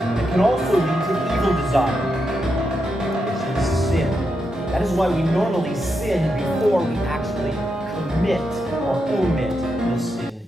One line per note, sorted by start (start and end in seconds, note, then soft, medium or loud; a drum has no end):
0.00 0.14 A#2 medium
0.00 0.14 D#3 medium
0.00 0.40 A#3 medium
0.00 0.40 D#4 medium
0.00 0.17 G4 loud
0.00 0.40 G4 medium
0.00 0.15 A#4 medium
0.00 0.15 D#5 medium
0.00 0.15 G5 medium
0.00 pandeiro medium
0.00 tamborim medium
0.00 shaker medium
0.15 0.71 A#2 medium
0.15 0.53 D#3 loud
0.15 0.46 F4 medium
0.15 0.30 G4 soft
0.15 0.30 A#4 soft
0.15 0.30 D#5 medium
0.15 0.30 G5 medium
0.15 pandeiro medium
0.15 shaker medium
0.15 surdo loud
0.31 0.58 A#4 medium
0.31 0.57 D#5 medium
0.31 0.56 G5 medium
0.31 pandeiro soft
0.31 tamborim medium
0.31 shaker soft
0.44 0.68 A#3 medium
0.44 0.69 D#4 medium
0.44 0.75 G4 medium
0.44 0.69 G4 medium
0.44 pandeiro medium
0.44 tamborim medium
0.57 0.70 C3 loud
0.57 0.72 A#4 medium
0.57 0.72 D#5 medium
0.57 0.71 G5 medium
0.57 pandeiro medium
0.57 shaker medium
0.73 1.09 F3 medium
0.73 1.27 F3 medium
0.73 1.11 C4 medium
0.73 1.11 D#4 medium
0.73 0.86 F4 medium
0.73 1.29 G#4 loud
0.73 0.87 G#4 medium
0.73 1.12 G#4 medium
0.73 0.87 C5 medium
0.73 0.87 D#5 medium
0.73 pandeiro medium
0.73 tamborim medium
0.73 shaker medium
0.73 surdo medium
0.88 1.00 G#4 medium
0.88 1.00 C5 medium
0.88 1.01 D#5 medium
0.88 pandeiro soft
0.88 tamborim medium
0.88 shaker soft
1.01 muted cavaquinho stroke soft
1.01 pandeiro medium
1.01 tamborim medium
1.01 shaker medium
1.14 1.27 C3 medium
1.14 1.53 C4 medium
1.14 1.53 D#4 medium
1.14 1.54 G#4 medium
1.14 1.56 G#4 medium
1.14 1.57 C5 medium
1.14 1.56 D#5 medium
1.14 pandeiro medium
1.14 shaker medium
1.29 1.84 C3 medium
1.29 1.66 F3 loud
1.29 1.88 G#4 loud
1.29 pandeiro medium
1.29 tamborim medium
1.29 shaker medium
1.29 surdo loud
1.44 pandeiro soft
1.44 tamborim medium
1.44 shaker soft
1.57 1.81 C4 medium
1.57 1.81 D#4 medium
1.57 1.71 F4 medium
1.57 1.71 G#4 soft
1.57 1.82 G#4 medium
1.57 1.70 C5 medium
1.57 1.69 D#5 medium
1.57 pandeiro medium
1.57 shaker medium
1.70 1.84 C#3 medium
1.70 1.85 G#4 medium
1.70 1.85 C5 medium
1.70 1.84 D#5 medium
1.70 pandeiro medium
1.70 shaker medium
1.86 2.40 C3 medium
1.86 2.23 C3 loud
1.86 2.10 G3 medium
1.86 2.10 A#3 medium
1.86 1.99 E4 medium
1.86 2.11 E4 medium
1.86 2.38 G4 medium
1.86 2.00 A#4 soft
1.86 2.00 C5 medium
1.86 1.99 E5 medium
1.86 pandeiro medium
1.86 tamborim medium
1.86 shaker medium
1.86 surdo medium
2.00 2.12 A#4 medium
2.00 2.13 C5 medium
2.00 2.13 E5 medium
2.00 pandeiro soft
2.00 shaker soft
2.13 2.38 G3 medium
2.13 2.38 A#3 medium
2.13 2.39 E4 medium
2.13 muted cavaquinho stroke soft
2.13 pandeiro medium
2.13 tamborim medium
2.13 shaker medium
2.13 surdo medium
2.27 2.40 G3 medium
2.27 2.42 A#4 medium
2.27 2.41 C5 medium
2.27 2.41 E5 medium
2.27 pandeiro medium
2.27 tamborim medium
2.27 shaker medium
2.37 2.44 D#4 medium
2.42 2.97 G2 medium
2.42 2.79 C3 loud
2.42 2.66 G3 medium
2.42 2.66 A#3 medium
2.42 2.56 E4 medium
2.42 2.67 E4 medium
2.42 2.83 E4 medium
2.42 2.56 A#4 medium
2.42 2.56 C5 medium
2.42 2.57 E5 medium
2.42 pandeiro medium
2.42 shaker medium
2.42 surdo loud
2.58 2.84 A#4 medium
2.58 2.83 C5 medium
2.58 2.82 E5 medium
2.58 pandeiro soft
2.58 tamborim medium
2.58 shaker soft
2.70 2.79 G3 medium
2.70 2.79 A#3 medium
2.70 2.80 E4 medium
2.70 pandeiro medium
2.70 tamborim medium
2.70 shaker medium
2.83 3.22 G3 medium
2.83 2.96 G3 medium
2.83 3.22 A#3 medium
2.83 3.22 E4 medium
2.83 2.98 A#4 medium
2.83 2.98 C5 medium
2.83 2.97 E5 medium
2.83 pandeiro medium
2.83 shaker medium
2.99 3.53 C3 medium
2.99 3.36 G3 medium
2.99 3.12 E4 soft
2.99 3.26 G4 medium
2.99 3.13 A#4 soft
2.99 3.13 C5 medium
2.99 3.12 E5 medium
2.99 pandeiro medium
2.99 tamborim medium
2.99 shaker medium
2.99 surdo medium
3.14 3.26 A#4 medium
3.14 3.27 C5 medium
3.14 3.27 E5 medium
3.14 pandeiro soft
3.14 tamborim medium
3.14 shaker soft
3.26 3.65 G3 medium
3.26 3.65 A#3 medium
3.26 3.65 E4 medium
3.26 muted cavaquinho stroke soft
3.26 pandeiro medium
3.26 tamborim medium
3.26 shaker medium
3.40 3.53 G3 medium
3.40 3.82 A#4 medium
3.40 3.83 C5 medium
3.40 3.83 E5 medium
3.40 pandeiro medium
3.40 tamborim medium
3.40 shaker medium
3.49 3.57 D#4 medium
3.55 4.09 G2 medium
3.55 3.92 C3 medium
3.55 4.16 G3 medium
3.55 4.12 E4 loud
3.55 pandeiro medium
3.55 tamborim loud
3.55 shaker medium
3.55 surdo loud
3.69 4.07 G3 medium
3.69 4.07 A#3 medium
3.69 4.08 E4 medium
3.69 surdo medium
3.69 pandeiro soft
3.69 shaker soft
3.82 3.96 E4 soft
3.82 3.96 A#4 medium
3.82 3.95 C5 soft
3.82 3.94 E5 soft
3.82 pandeiro medium
3.82 surdo loud
3.95 4.10 C3 medium
3.95 4.11 A#4 medium
3.95 4.10 C5 medium
3.95 4.10 E5 medium
3.95 pandeiro medium
3.95 shaker medium
3.95 surdo medium
4.11 4.66 F3 medium
4.11 4.49 F3 medium
4.11 4.36 C4 medium
4.11 4.31 C4 medium
4.11 4.36 D#4 medium
4.11 4.25 F4 soft
4.11 4.36 G#4 medium
4.11 4.26 G#4 soft
4.11 4.26 C5 soft
4.11 4.25 D#5 soft
4.11 pandeiro medium
4.11 shaker medium
4.11 surdo medium
4.26 4.56 A#3 medium
4.26 4.39 G#4 soft
4.26 4.39 C5 soft
4.26 4.40 D#5 medium
4.26 pandeiro soft
4.26 shaker soft
4.39 4.92 C4 soft
4.39 4.92 D#4 soft
4.39 4.92 G#4 medium
4.39 muted cavaquinho stroke soft
4.39 pandeiro medium
4.52 4.66 C3 medium
4.52 4.67 G#4 soft
4.52 4.67 C5 soft
4.52 4.67 D#5 medium
4.52 pandeiro medium
4.52 shaker medium
4.56 4.69 G#3 medium
4.67 5.22 C3 medium
4.67 5.05 F3 medium
4.67 4.83 F3 medium
4.67 4.81 F4 soft
4.67 4.82 G#4 soft
4.67 4.82 C5 medium
4.67 4.81 D#5 soft
4.67 pandeiro medium
4.67 shaker medium
4.67 surdo loud
4.82 5.11 G#4 soft
4.82 5.10 C5 medium
4.82 5.09 D#5 medium
4.82 pandeiro soft
4.82 shaker soft
4.87 5.14 G3 medium
4.95 5.14 C4 medium
4.95 5.15 D#4 medium
4.95 5.15 G#4 medium
4.95 pandeiro medium
5.09 5.22 C3 medium
5.09 5.26 F3 medium
5.09 5.25 G#4 medium
5.09 5.24 C5 medium
5.09 5.24 D#5 medium
5.09 pandeiro medium
5.09 shaker medium
5.24 5.79 F3 medium
5.24 5.61 F3 medium
5.24 5.85 G3 medium
5.24 5.49 A#3 medium
5.24 5.49 C#4 medium
5.24 5.49 G#4 medium
5.24 5.39 A#4 soft
5.24 5.39 C#5 soft
5.24 5.39 F5 soft
5.24 5.38 G#5 soft
5.24 pandeiro medium
5.24 shaker medium
5.24 surdo medium
5.39 5.52 C#5 medium
5.39 5.51 F5 medium
5.39 5.52 G#5 medium
5.39 pandeiro soft
5.39 shaker soft
5.52 5.80 A#3 medium
5.52 5.80 C#4 soft
5.52 5.81 G#4 soft
5.52 muted cavaquinho stroke soft
5.52 pandeiro medium
5.52 shaker medium
5.65 5.78 F3 medium
5.65 6.09 C#5 soft
5.65 6.09 F5 medium
5.65 6.08 G#5 medium
5.65 pandeiro medium
5.65 shaker medium
5.81 6.30 F#3 medium
5.81 6.42 G#3 medium
5.81 pandeiro medium
5.81 shaker medium
5.81 surdo loud
5.97 6.35 A#3 medium
5.97 6.35 C#4 medium
5.97 6.35 G#4 medium
5.97 pandeiro soft
5.97 shaker soft
6.10 6.23 A#4 soft
6.10 6.24 C#5 soft
6.10 6.23 F5 soft
6.10 6.22 G#5 medium
6.10 pandeiro medium
6.23 6.38 C#5 soft
6.23 6.38 F5 medium
6.23 6.37 G#5 medium
6.23 pandeiro medium
6.23 shaker medium
6.38 6.93 G2 medium
6.38 6.56 D#3 soft
6.38 6.75 G3 medium
6.38 6.56 A#3 medium
6.38 6.56 C#4 loud
6.38 6.56 D#4 medium
6.38 6.52 G4 soft
6.38 6.53 A#4 soft
6.38 6.53 D#5 soft
6.38 6.53 G5 soft
6.38 pandeiro medium
6.38 shaker medium
6.38 surdo medium
6.53 6.82 C4 medium
6.53 6.66 A#4 medium
6.53 6.67 D#5 medium
6.53 6.67 G5 medium
6.53 pandeiro soft
6.53 shaker soft
6.66 7.04 D#3 medium
6.66 7.04 A#3 medium
6.66 7.04 D#4 medium
6.66 muted cavaquinho stroke soft
6.66 pandeiro medium
6.79 6.92 A#2 medium
6.79 6.95 A#3 medium
6.79 6.95 A#4 soft
6.79 6.94 D#5 medium
6.79 6.94 G5 medium
6.79 pandeiro medium
6.79 shaker medium
6.95 7.50 G2 medium
6.95 7.32 G3 medium
6.95 7.02 G3 medium
6.95 7.09 G4 soft
6.95 7.09 A#4 medium
6.95 7.09 D#5 soft
6.95 7.10 G5 medium
6.95 pandeiro medium
6.95 shaker medium
6.95 surdo loud
7.09 7.39 G#3 medium
7.09 7.38 A#4 soft
7.09 7.37 D#5 medium
7.09 7.36 G5 medium
7.09 pandeiro soft
7.09 shaker soft
7.23 7.42 D#3 medium
7.23 7.42 A#3 medium
7.23 7.43 D#4 medium
7.23 pandeiro medium
7.23 surdo medium
7.36 7.49 A#2 medium
7.36 7.52 G3 medium
7.36 7.51 A#4 medium
7.36 7.51 D#5 medium
7.36 7.50 G5 medium
7.36 pandeiro medium
7.36 shaker medium
7.51 8.07 G#2 medium
7.51 7.70 D#3 soft
7.51 7.88 G#3 medium
7.51 8.05 G#3 medium
7.51 7.70 G#3 medium
7.51 7.70 C4 medium
7.51 7.66 D#4 soft
7.51 7.66 G#4 medium
7.51 7.66 C5 medium
7.51 7.67 D#5 medium
7.51 pandeiro medium
7.51 shaker medium
7.51 surdo soft
7.67 7.80 G#4 medium
7.67 7.81 C5 medium
7.67 7.80 D#5 medium
7.67 pandeiro soft
7.67 shaker soft
7.80 8.07 D#3 soft
7.80 8.07 G#3 medium
7.80 8.07 C4 medium
7.80 muted cavaquinho stroke soft
7.80 pandeiro medium
7.92 8.05 D#3 medium
7.92 8.37 C5 medium
7.92 8.36 D#5 medium
7.92 pandeiro medium
7.92 shaker medium
7.97 8.37 G#4 soft
8.08 8.22 D#3 medium
8.08 8.57 G3 medium
8.08 8.68 A#3 medium
8.08 pandeiro medium
8.08 shaker medium
8.08 surdo loud
8.24 8.61 D#3 medium
8.24 8.62 C4 medium
8.24 pandeiro soft
8.24 shaker soft
8.38 8.51 D#4 soft
8.38 8.51 G#4 soft
8.38 8.50 C5 soft
8.38 8.49 D#5 soft
8.38 pandeiro soft
8.38 shaker medium
8.50 8.65 G#4 medium
8.50 8.64 C5 medium
8.50 8.64 D#5 medium
8.50 pandeiro medium
8.50 shaker medium
8.65 9.20 A2 medium
8.65 8.92 F3 medium
8.65 9.01 A3 medium
8.65 8.92 C4 medium
8.65 8.93 D#4 medium
8.65 8.83 D#4 loud
8.65 8.79 F4 soft
8.65 8.79 A4 soft
8.65 8.79 C5 medium
8.65 8.80 D#5 soft
8.65 pandeiro medium
8.65 shaker medium
8.65 surdo medium
8.81 9.10 C#4 loud
8.81 8.93 A4 medium
8.81 8.93 C5 medium
8.81 8.93 D#5 medium
8.81 pandeiro soft
8.81 shaker soft
8.93 muted cavaquinho stroke soft
8.93 pandeiro medium
8.93 shaker medium
9.06 9.19 C3 medium
9.06 9.45 F3 medium
9.06 9.45 C4 medium
9.06 9.22 C4 medium
9.06 9.46 D#4 medium
9.06 9.21 A4 medium
9.06 9.21 C5 medium
9.06 9.20 D#5 medium
9.06 pandeiro medium
9.06 shaker medium
9.21 9.76 A2 medium
9.21 9.58 A3 medium
9.21 9.81 C4 medium
9.21 9.35 F4 soft
9.21 9.35 A4 soft
9.21 9.36 C5 soft
9.21 9.35 D#5 soft
9.21 pandeiro medium
9.21 shaker medium
9.21 surdo medium
9.36 9.64 A4 medium
9.36 9.63 C5 medium
9.36 9.62 D#5 medium
9.36 pandeiro soft
9.36 shaker soft
9.50 9.67 F3 soft
9.50 9.67 C4 medium
9.50 9.68 D#4 medium
9.50 pandeiro medium
9.50 shaker medium
9.63 9.76 F3 medium
9.63 9.78 A4 medium
9.63 9.77 C5 medium
9.63 9.77 D#5 medium
9.63 pandeiro medium
9.63 shaker medium
9.78 10.30 A#2 medium
9.78 10.18 F3 medium
9.78 10.14 A#3 medium
9.78 10.18 A#3 medium
9.78 10.18 C#4 medium
9.78 9.92 F4 soft
9.78 9.94 F4 medium
9.78 9.92 A#4 soft
9.78 9.92 C#5 medium
9.78 9.92 F5 soft
9.78 pandeiro medium
9.78 shaker medium
9.78 surdo medium
9.93 10.05 A#4 soft
9.93 10.06 C#5 medium
9.93 10.06 F5 medium
9.93 pandeiro soft
9.93 shaker soft
10.06 muted cavaquinho stroke soft
10.06 pandeiro medium
10.06 shaker medium
10.19 10.30 F3 medium
10.19 10.30 A#3 medium
10.19 10.30 C#4 medium
10.19 10.30 A#4 soft
10.19 10.30 C#5 medium
10.19 10.30 F5 medium
10.19 pandeiro medium
10.19 shaker medium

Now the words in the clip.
But it can also lead to evil desire, which is sin. That is why we normally sin before we actually commit or omit the sin